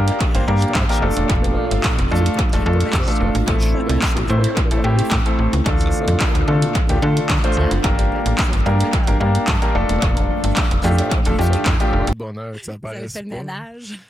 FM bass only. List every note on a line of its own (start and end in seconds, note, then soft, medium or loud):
0.00 0.11 G2 loud
0.35 0.43 G1 medium
0.48 0.65 G2 loud
0.75 0.84 G2 loud
1.02 1.11 F1 loud
1.17 1.25 E1 medium
1.30 1.56 F1 loud
1.71 1.79 G1 medium
1.98 2.07 F1 loud
2.11 2.29 F2 loud
2.53 2.61 F1 loud
2.66 2.83 F2 loud
2.93 3.02 F2 loud
3.20 3.30 F1 medium
3.35 3.43 G#1 medium
3.48 3.74 A1 loud
3.89 3.98 C2 medium
4.17 4.25 A1 loud
4.30 4.47 A2 loud
4.71 4.79 A1 loud
4.84 5.01 A2 loud
5.11 5.21 A2 loud
5.39 5.48 A1 medium
5.53 5.61 C#2 medium
5.66 5.93 D2 loud
6.08 6.16 F2 medium
6.35 6.43 D2 loud
6.48 6.65 D3 medium
6.89 6.98 D2 medium
7.02 7.20 D3 loud
7.30 7.39 D3 loud
7.57 7.66 D2 medium
7.71 7.79 F#1 medium
7.84 8.11 G1 loud
8.26 8.34 A1 medium
8.53 8.61 G1 loud
8.66 8.83 G2 loud
9.07 9.16 G1 medium
9.20 9.38 G2 loud
9.48 9.57 G2 loud
9.75 9.84 F1 loud
9.89 9.98 E1 medium
10.02 10.29 F1 loud
10.44 10.52 G1 medium
10.71 10.79 F1 loud
10.84 11.01 F2 loud
11.26 11.34 F1 loud
11.38 11.56 F2 loud
11.66 11.75 F2 loud
11.93 12.02 F1 loud
12.07 12.13 G#1 medium